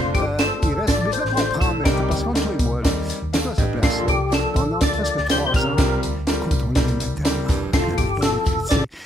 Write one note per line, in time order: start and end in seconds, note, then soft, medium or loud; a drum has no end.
0.00 0.15 F1 medium
0.00 0.24 F2 medium
0.00 0.23 A3 medium
0.00 0.23 D4 medium
0.00 0.13 F4 medium
0.00 0.23 F4 medium
0.00 0.24 C5 medium
0.15 0.50 G1 medium
0.15 0.26 G4 medium
0.15 kick medium
0.15 closed hi-hat medium
0.15 tambourine soft
0.38 0.72 A3 medium
0.38 0.72 D4 medium
0.38 0.72 F4 medium
0.38 0.90 A4 medium
0.38 0.73 C5 medium
0.38 snare medium
0.38 closed hi-hat medium
0.38 tambourine medium
0.62 0.81 F1 medium
0.62 kick medium
0.62 closed hi-hat medium
0.62 tambourine medium
0.86 1.15 A1 medium
0.86 1.20 A3 medium
0.86 1.21 D4 medium
0.86 1.21 F4 medium
0.86 1.21 A4 medium
0.86 1.13 D5 loud
0.86 kick medium
0.86 snare loud
0.86 closed hi-hat medium
0.86 tambourine medium
1.12 1.58 C5 medium
1.12 closed hi-hat medium
1.12 tambourine medium
1.25 1.52 A1 medium
1.25 snare soft
1.34 1.69 A3 medium
1.34 1.69 D4 medium
1.34 1.70 F4 medium
1.34 1.70 C5 medium
1.34 snare loud
1.34 closed hi-hat medium
1.34 tambourine loud
1.60 1.79 B1 medium
1.60 1.80 A2 medium
1.60 1.84 A4 medium
1.60 kick medium
1.60 closed hi-hat medium
1.60 tambourine medium
1.84 2.04 C2 loud
1.84 2.20 C3 medium
1.84 2.18 G3 medium
1.84 2.19 C4 medium
1.84 2.19 D#4 medium
1.84 2.31 G4 medium
1.84 2.19 A#4 medium
1.84 kick loud
1.84 snare loud
1.84 closed hi-hat medium
1.84 tambourine medium
2.11 2.47 D2 medium
2.11 kick medium
2.11 closed hi-hat medium
2.11 tambourine medium
2.33 2.68 G3 medium
2.33 2.68 C4 medium
2.33 2.68 D#4 medium
2.33 2.69 A#4 medium
2.33 snare loud
2.33 closed hi-hat medium
2.33 tambourine medium
2.59 2.77 C2 medium
2.59 kick medium
2.59 closed hi-hat medium
2.59 tambourine medium
2.82 3.12 D#2 medium
2.82 3.17 G3 medium
2.82 3.17 C4 medium
2.82 3.17 D#4 medium
2.82 3.18 A#4 medium
2.82 kick medium
2.82 snare loud
2.82 closed hi-hat medium
2.82 tambourine medium
3.09 closed hi-hat medium
3.09 tambourine soft
3.22 3.49 D#2 medium
3.33 3.57 A4 medium
3.33 3.56 F5 medium
3.33 snare loud
3.33 closed hi-hat medium
3.33 tambourine loud
3.58 3.76 A1 medium
3.58 3.77 G2 medium
3.58 4.04 G4 medium
3.58 4.04 D#5 medium
3.58 kick medium
3.58 closed hi-hat medium
3.58 tambourine soft
3.82 4.00 A#1 loud
3.82 4.16 A#2 medium
3.82 4.16 F3 medium
3.82 4.16 A#3 medium
3.82 4.16 D4 medium
3.82 4.06 F4 medium
3.82 4.17 A4 loud
3.82 kick loud
3.82 snare loud
3.82 closed hi-hat medium
3.82 tambourine medium
4.08 4.43 C2 medium
4.08 4.33 G4 medium
4.08 kick medium
4.08 closed hi-hat medium
4.08 tambourine medium
4.30 4.64 F3 medium
4.30 4.65 A#3 medium
4.30 4.65 D4 medium
4.30 4.65 A4 medium
4.30 snare medium
4.30 closed hi-hat medium
4.30 tambourine medium
4.34 4.83 A4 medium
4.56 4.74 A#1 medium
4.56 kick medium
4.56 closed hi-hat medium
4.56 tambourine medium
4.79 5.08 D2 medium
4.79 5.13 F3 medium
4.79 5.14 A#3 medium
4.79 5.14 D4 medium
4.79 5.14 A4 medium
4.79 5.27 D5 medium
4.79 kick medium
4.79 snare loud
4.79 closed hi-hat medium
4.79 tambourine loud
4.93 closed hi-hat soft
5.06 closed hi-hat medium
5.06 tambourine soft
5.18 5.45 D2 medium
5.18 snare soft
5.28 5.62 F3 medium
5.28 5.63 A#3 medium
5.28 5.63 D4 medium
5.28 5.63 G4 medium
5.28 5.39 C5 medium
5.28 snare medium
5.28 closed hi-hat medium
5.28 tambourine loud
5.47 5.54 C5 medium
5.54 5.72 B1 medium
5.54 5.74 C3 medium
5.54 6.01 A#4 medium
5.54 kick medium
5.54 closed hi-hat medium
5.54 tambourine soft
5.77 5.96 C2 loud
5.77 6.12 C3 medium
5.77 6.11 G3 medium
5.77 6.11 C4 medium
5.77 6.12 F4 medium
5.77 6.12 A#4 medium
5.77 kick loud
5.77 snare loud
5.77 closed hi-hat medium
5.77 tambourine medium
6.03 6.39 D2 medium
6.03 closed hi-hat medium
6.03 tambourine soft
6.27 6.60 G3 medium
6.27 6.61 C4 medium
6.27 6.61 F4 medium
6.27 6.61 A#4 medium
6.27 snare medium
6.27 closed hi-hat medium
6.27 tambourine medium
6.51 6.69 C2 medium
6.51 kick medium
6.51 closed hi-hat medium
6.51 tambourine medium
6.75 6.94 C2 medium
6.75 7.09 G3 medium
6.75 7.09 C4 medium
6.75 7.10 E4 medium
6.75 7.10 A#4 medium
6.75 kick medium
6.75 snare loud
6.75 closed hi-hat medium
6.75 tambourine medium
6.88 closed hi-hat soft
7.00 7.10 C2 medium
7.00 closed hi-hat medium
7.00 tambourine medium
7.13 7.40 D2 medium
7.24 7.58 G3 medium
7.24 7.58 C4 medium
7.24 7.58 E4 medium
7.24 7.59 A#4 medium
7.24 snare loud
7.24 closed hi-hat medium
7.24 tambourine loud
7.48 7.67 E1 medium
7.48 7.68 G2 medium
7.48 kick medium
7.48 closed hi-hat medium
7.48 tambourine medium
7.72 7.91 F1 loud
7.72 8.08 F2 medium
7.72 8.07 F3 medium
7.72 8.07 C4 medium
7.72 8.07 E4 medium
7.72 7.97 F4 medium
7.72 8.08 A4 medium
7.72 kick loud
7.72 snare loud
7.72 closed hi-hat medium
7.72 tambourine medium
7.98 8.34 G1 medium
7.98 8.23 G4 medium
7.98 kick medium
7.98 closed hi-hat medium
7.98 tambourine soft
8.21 8.56 F3 medium
8.21 8.56 C4 medium
8.21 8.56 E4 medium
8.21 8.67 A4 medium
8.21 8.56 A4 medium
8.21 snare loud
8.21 closed hi-hat medium
8.21 tambourine medium
8.46 8.65 F1 medium
8.46 kick medium
8.46 closed hi-hat medium
8.46 tambourine medium
8.69 8.85 A1 medium
8.69 8.85 F3 medium
8.69 8.85 C4 medium
8.69 8.85 E4 medium
8.69 8.85 A4 medium
8.69 8.85 D5 loud
8.69 kick medium
8.69 snare loud
8.69 closed hi-hat medium
8.69 tambourine loud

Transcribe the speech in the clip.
euh, il reste... Mais je le comprends même, parce qu'entre toi et moi, là, mets-toi à sa place, là. Pendant presque trois ans, écoute, on l'aimait tellement, puis il n'y avait pas de critique.